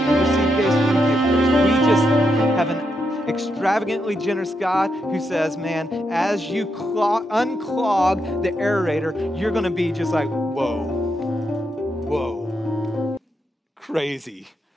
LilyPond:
<<
  \new Staff \with { instrumentName = "Felt piano" } { \time 9/8 \key ees \lydian \tempo 4. = 68 d'4 c'8 d'8 f'8 d'8 ees'8 d'8 c'8 | d'8 ees'8 bes8 d'8 g'8 f'4 ees'8 c'8 | d'8 ees'8 bes8 d'8 g'8 f'4 ees'8 c'8 | d'8 f'8 c'8 d'8 g'8 f'4 ees'8 c'8 |
d'8 f'8 c'8 d'8 g'8 f'4 ees'8 c'8 | }
  \new Staff \with { instrumentName = "String section" } { \time 9/8 \key ees \lydian <d c' f'>1~ <d c' f'>8 | r1 r8 | r1 r8 | r1 r8 |
r1 r8 | }
  \new Staff \with { instrumentName = "Viola" } { \time 9/8 \key ees \lydian c'4 d'8 c'2~ c'8 a8 | r1 r8 | r1 r8 | r1 r8 |
r1 r8 | }
  \new Staff \with { instrumentName = "Bass clarinet" } { \clef bass \time 9/8 \key ees \lydian ees,4 a,4 ees,4 a,4. | r1 r8 | r1 r8 | ees,4 a,4 ees,4 a,4. |
ees,4 a,4 ees,4 a,4. | }
>>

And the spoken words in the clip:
We receive grace, we give grace. We just have an extravagantly generous God who says, man, as you clog, unclog the aerator, you're going to be just like, whoa, whoa, crazy.